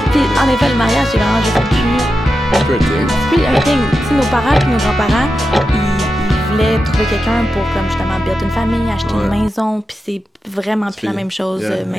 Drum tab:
CC |----------------|----------------|----------------|x---------------|
HH |--x---x---x---x-|--x---x---x---x-|--x---x---x-----|----------------|
SD |----o-------o---|----o-------o---|----o-------o---|----------------|
T2 |----------------|----------------|--------------o-|----------------|
FT |----------------|----------------|---------------o|----------------|
BD |o---o---o---o---|o---o---o---o---|o---o---o---o---|o---------------|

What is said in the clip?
Puis, en effet, le mariage, c'est vraiment juste plus C'est plus un thing. C'est plus un thing. Tu sais, nos parents puis nos grands-parents, ils, ils voulaient trouver quelqu'un pour, comme, justement, build une famille, acheter Ouais. une maison, puis c'est vraiment plus la même chose Yeah, euh, maintenant.